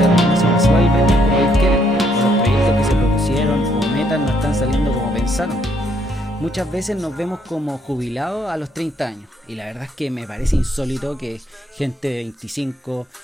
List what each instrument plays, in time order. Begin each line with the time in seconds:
Already playing: fingered electric bass A#1, overdriven electric guitar A#2 F3 G#3 C#4 F4 A#4, clean electric guitar F3 G#3, ambient pad G#3 C#5 F5 A#5
0.18 clean electric guitar F4, snare, closed hi-hat
0.64 fingered electric bass A#1, clean electric guitar C#4, closed hi-hat
1.08 overdriven electric guitar G#3 C#4, clean electric guitar G#3, kick, closed hi-hat
1.12 overdriven electric guitar F4 A#4
1.54 clean electric guitar C#4, kick, closed hi-hat
2.00 clean electric guitar F4, snare, closed hi-hat
2.44 fingered electric bass G1, clean electric guitar C#4, overdriven electric guitar C#4 F4 A#4, closed hi-hat
2.50 overdriven electric guitar G#3
2.91 fingered electric bass G#1, clean electric guitar D#3, ambient pad C5 G5, kick, closed hi-hat
3.37 clean electric guitar A#3, closed hi-hat
3.82 clean electric guitar G4, snare, closed hi-hat
4.27 fingered electric bass G#1, clean electric guitar C4, closed hi-hat
4.73 clean electric guitar A#3, ambient pad G5, kick, closed hi-hat
5.18 clean electric guitar C4, kick, closed hi-hat
5.64 fingered electric bass G#1, clean electric guitar G4, snare, closed hi-hat
6.09 fingered electric bass G#1, clean electric guitar C4, closed hi-hat
6.55 fingered electric bass A#1, clean electric guitar G#3, ambient pad C#5 F5, closed hi-hat
7.00 clean electric guitar G#3, closed hi-hat
7.45 clean electric guitar F4, snare, closed hi-hat
7.91 fingered electric bass A#1, clean electric guitar C#4, kick, closed hi-hat
8.36 clean electric guitar G#3, ambient pad D#5, kick, closed hi-hat
8.82 clean electric guitar C#4, kick, closed hi-hat
9.28 clean electric guitar F4, snare, closed hi-hat
9.73 fingered electric bass G#1, clean electric guitar C#4, kick, closed hi-hat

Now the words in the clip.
no se resuelven como ellos quieren o los proyectos que se propusieron o metas no están saliendo como pensaron. muchas veces nos vemos como jubilados a los 30 años. Y la verdad es que me parece insólito que gente de 25,